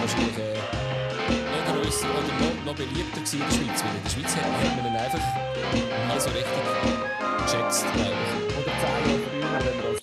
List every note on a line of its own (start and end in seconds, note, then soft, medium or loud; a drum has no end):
0.00 0.16 G#1 medium
0.00 snare soft
0.08 0.23 A#2 medium
0.08 0.23 F3 medium
0.08 0.23 G#3 medium
0.08 0.23 D4 medium
0.17 0.71 A#1 medium
0.17 kick medium
0.17 snare loud
0.17 ride medium
0.35 muted overdriven electric guitar stroke soft
0.55 0.74 D5 medium
0.55 0.75 F5 medium
0.55 snare soft
0.55 ride medium
0.73 1.07 C2 medium
0.73 0.92 C5 loud
0.73 0.92 D#5 medium
0.73 kick medium
0.73 snare soft
0.73 ride medium
0.91 1.11 C5 medium
0.91 1.12 D#5 medium
0.91 muted overdriven electric guitar stroke soft
1.10 1.28 A4 medium
1.10 1.28 C5 medium
1.10 muted upright bass stroke soft
1.10 snare soft
1.10 ride medium
1.19 1.27 F2 medium
1.19 1.27 D#3 medium
1.19 1.28 A3 medium
1.19 1.28 C4 loud
1.28 1.82 D2 medium
1.28 1.46 A4 medium
1.28 1.47 C5 medium
1.28 muted overdriven electric guitar stroke medium
1.28 kick medium
1.28 snare loud
1.28 ride medium
1.46 1.69 F2 medium
1.46 1.69 D#3 medium
1.46 1.68 A3 medium
1.46 1.68 C4 medium
1.46 1.65 A4 medium
1.46 1.66 C5 medium
1.65 1.82 G3 medium
1.65 1.82 A3 medium
1.65 1.82 C4 medium
1.65 1.82 D#4 medium
1.65 1.83 F4 medium
1.65 1.83 G#4 medium
1.65 snare soft
1.65 ride medium
1.83 2.37 D#2 medium
1.83 2.01 F4 medium
1.83 2.02 G#4 medium
1.83 muted overdriven electric guitar stroke soft
1.83 kick medium
1.83 snare soft
1.83 ride medium
2.02 2.24 F2 medium
2.02 2.24 D#3 medium
2.02 2.24 A3 medium
2.02 2.24 C4 medium
2.02 2.20 F4 medium
2.02 2.21 G#4 medium
2.21 3.84 D#4 medium
2.21 snare soft
2.21 ride medium
2.29 2.45 F2 medium
2.29 2.45 D#3 medium
2.29 2.45 A3 medium
2.29 2.44 C4 medium
2.39 2.93 F2 medium
2.39 kick medium
2.39 snare loud
2.39 ride medium
2.58 muted overdriven electric guitar stroke soft
2.77 snare soft
2.77 ride medium
2.95 3.49 A2 medium
2.95 kick medium
2.95 snare soft
2.95 ride medium
3.13 muted overdriven electric guitar stroke soft
3.32 snare soft
3.32 ride medium
3.41 3.49 F2 medium
3.41 3.49 D#3 medium
3.41 3.49 A3 medium
3.41 3.49 C4 loud
3.50 4.04 G2 medium
3.50 muted overdriven electric guitar stroke soft
3.50 kick medium
3.50 snare loud
3.50 ride medium
3.68 3.91 F2 medium
3.68 3.91 D#3 medium
3.68 3.90 A3 medium
3.68 3.90 C4 medium
3.88 snare soft
3.88 ride medium
4.05 4.59 F2 medium
4.05 muted overdriven electric guitar stroke soft
4.05 kick medium
4.05 snare soft
4.05 ride medium
4.24 4.46 F2 medium
4.24 4.46 D#3 medium
4.24 4.46 A3 medium
4.24 4.45 C4 medium
4.42 4.59 G3 medium
4.42 4.59 A3 medium
4.42 4.60 C4 medium
4.42 4.60 D#4 medium
4.42 snare soft
4.42 ride medium
4.52 4.67 F2 medium
4.52 4.67 D#3 medium
4.52 4.67 A3 medium
4.52 4.67 C4 medium
4.61 5.15 D2 medium
4.61 5.16 G5 loud
4.61 kick medium
4.61 snare loud
4.61 ride medium
4.80 muted overdriven electric guitar stroke soft
4.99 snare soft
4.99 ride medium
5.16 5.70 C2 medium
5.16 5.35 G5 medium
5.16 kick medium
5.16 snare soft
5.16 ride medium
5.36 5.54 C5 loud
5.36 muted overdriven electric guitar stroke soft
5.55 7.17 C5 medium
5.55 snare soft
5.55 ride medium
5.63 5.71 C3 medium
5.63 5.71 G3 medium
5.63 5.72 A#3 medium
5.63 5.72 E4 loud
5.72 6.26 A#1 loud
5.72 muted overdriven electric guitar stroke soft
5.72 kick medium
5.72 snare loud
5.72 ride medium
5.91 6.13 C3 medium
5.91 6.12 G3 medium
5.91 6.12 A#3 medium
5.91 6.12 E4 medium
6.08 6.25 G3 medium
6.08 6.25 A#3 medium
6.08 6.26 D4 medium
6.08 6.26 E4 medium
6.08 snare soft
6.08 ride soft
6.27 6.81 A1 medium
6.27 muted overdriven electric guitar stroke soft
6.27 kick medium
6.27 snare soft
6.27 ride medium
6.46 6.68 C3 medium
6.46 6.68 G3 medium
6.46 6.67 A#3 medium
6.46 6.67 E4 medium
6.65 7.01 D#5 medium
6.65 snare soft
6.65 ride medium
6.74 6.89 C3 medium
6.74 6.89 G3 medium
6.74 6.89 A#3 medium
6.74 6.88 E4 medium
6.83 7.37 G1 medium
6.83 kick medium
6.83 snare loud
6.83 ride medium
7.02 7.20 G#5 medium
7.02 muted overdriven electric guitar stroke soft
7.19 7.89 G#3 medium
7.19 7.90 C4 medium
7.19 7.90 D4 medium
7.19 7.90 F4 medium
7.19 7.38 D#5 medium
7.19 snare soft
7.19 ride medium
7.38 7.92 A#1 medium
7.38 7.75 D5 loud
7.38 kick medium
7.38 snare soft
7.38 ride medium
7.57 muted overdriven electric guitar stroke medium
7.76 snare soft
7.76 ride medium
7.84 7.92 A#2 medium
7.84 7.93 F3 medium
7.84 7.93 G#3 medium
7.84 7.93 D4 loud
7.93 8.47 G#1 medium
7.93 8.12 C5 medium
7.93 muted overdriven electric guitar stroke soft
7.93 kick medium
7.93 snare loud
7.93 ride medium
8.12 8.34 A#2 medium
8.12 8.34 F3 medium
8.12 8.34 G#3 medium
8.12 8.33 D4 medium
8.12 8.31 A#4 medium
8.31 8.49 G#4 medium
8.31 snare soft
8.31 ride medium
8.49 9.03 C2 medium
8.49 8.68 C5 medium
8.49 muted overdriven electric guitar stroke soft
8.49 kick medium
8.49 snare soft
8.49 ride medium
8.68 8.89 A#2 medium
8.68 8.89 F3 medium
8.68 8.89 G#3 medium
8.68 8.89 D4 medium
8.68 8.86 C5 medium
8.87 9.05 A#4 medium
8.87 snare soft
8.87 ride medium
8.95 9.10 A#2 medium
8.95 9.10 F3 medium
8.95 9.10 G#3 medium
8.95 9.10 D4 medium
9.04 9.58 D2 medium
9.04 9.23 G#4 medium
9.04 kick medium
9.04 snare loud
9.04 ride medium
9.23 9.42 C5 medium
9.23 muted overdriven electric guitar stroke soft
9.41 9.58 A3 medium
9.41 9.58 C4 medium
9.41 9.58 D#4 medium
9.41 9.58 G4 loud
9.41 9.61 C5 medium
9.41 snare soft
9.41 ride medium
9.60 9.98 F2 medium
9.60 9.79 C5 medium
9.60 kick medium
9.60 snare soft
9.60 ride medium
9.79 9.97 G#4 medium
9.79 muted overdriven electric guitar stroke soft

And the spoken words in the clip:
wahrscheinlich, äh, noch grösser oder noch, noch beliebter gewesen in der Schweiz, weil in der Schweiz hat man ihn einfach nie so richtig geschätzt, glaube ich. Oder zehn Jahre früher, wenn er als